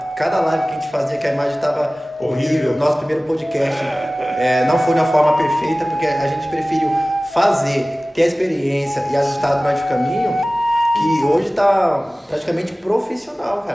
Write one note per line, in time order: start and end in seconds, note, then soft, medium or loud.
0.00 0.93 F#5 medium
0.94 1.81 E5 medium
1.85 1.93 E5 soft
1.92 3.16 D#5 medium
3.39 3.72 E5 medium
3.71 3.93 G#5 medium
3.92 5.25 F#5 medium
5.24 5.70 A#5 medium
5.68 6.52 G#5 medium
6.50 7.32 G5 medium
7.33 8.08 E5 medium
8.84 9.63 G#5 medium
9.62 10.45 F#5 medium
10.43 11.24 A#5 medium
11.23 11.38 G#5 medium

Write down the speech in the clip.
Cada live que a gente fazia que a imagem estava horrível. horrível. Nosso primeiro podcast é, não foi de uma forma perfeita, porque a gente preferiu fazer, ter a experiência e ajustar durante o caminho, que hoje está praticamente profissional, cara.